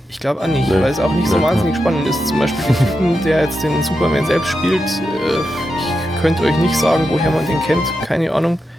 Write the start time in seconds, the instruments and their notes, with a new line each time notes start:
0.38 harpsichord C4 G4 D#5, viola section D#4, violin section G5
0.42 double bass section C2, cello section C2, harpsichord C2, violin section G4, violin G5
0.69 violin G#5, violin section G#5
0.96 double bass section D2, cello section D2, harpsichord D2, violin A#5, violin section A#5
1.24 violin section C6, violin C6
1.51 double bass section D#2, harpsichord D#2, cello section D#2, viola section C4, violin G5, violin section G5
1.78 violin G#5, violin section G#5
1.91 violin A#5, violin section A#5
2.01 harpsichord B3 F4 D5, violin B5
2.06 cello section D2, harpsichord D2, double bass section D2, violin section F4 B5
2.31 violin A5, violin section A5
2.46 violin G5, violin section G5
2.59 double bass section D2, cello section D3, harpsichord D3, viola section D4, violin F5, violin section F5
2.87 violin E5, violin section E5
3.01 violin F5, violin section F5
3.11 double bass section C2, cello section C2, harpsichord C4 G4 D#5, viola section D#4, violin section G4, violin G5
3.15 harpsichord C2, violin section G5
3.41 violin G#5, violin section G#5
3.53 violin A#5
3.58 violin section A#5
3.65 double bass section D#2, harpsichord A#3 G4 D#5, viola section D#4, violin A#5
3.69 harpsichord D#2, cello section D#2, violin section G4 A#5
3.95 violin C6, violin section C6
4.21 double bass section F1, cello section F2, harpsichord F2, violin section F4 D6, violin D6
4.49 violin D#6, violin section D#6
4.76 double bass section G1, harpsichord G2, cello section G2, violin section D#4 G#5, viola section D#4, violin G#5
5.04 violin A#5, violin section A#5
5.17 violin C6, violin section C6
5.26 harpsichord G#3 G#4 D5, violin D6
5.31 double bass section F1, harpsichord F2, cello section F2, viola section D4, violin section F4 D6
5.57 violin C6, violin section C6
5.70 violin A#5, violin section A#5
5.83 double bass section F2, harpsichord F3, cello section F3, violin G#5, violin section G#5
6.10 violin G5, violin section G5
6.24 violin G#5, violin section G#5
6.34 harpsichord A#3 G4 D#5, violin A#5
6.39 harpsichord D#2, double bass section D#2, cello section D#2, viola section D#4, violin section G4 A#5
6.65 violin C6, violin section C6
6.79 violin D6, violin section D6
6.89 harpsichord C4 G4 D#5, violin G5
6.93 harpsichord C2, double bass section C2, cello section C2, viola section C4, violin section G4 G5
7.07 viola section D#4, violin section C5
7.19 cello section C2, harpsichord C2, double bass section C2, viola section C4, violin section G4 G#5, violin G#5
7.34 viola section D#4, violin section C5
7.45 harpsichord C2, cello section C2, double bass section C2, viola section C4, violin section G4 A#5, violin A#5
7.61 viola section D#4, violin section C5
7.73 cello section C2, harpsichord C2, double bass section C2, viola section C4, violin section G4 C6, violin C6
7.87 viola section D#4, violin section C5
7.97 viola section G#3, harpsichord C4 F4 C5, violin section F4 G5
8.02 double bass section F1, harpsichord F2, cello section F2, violin G5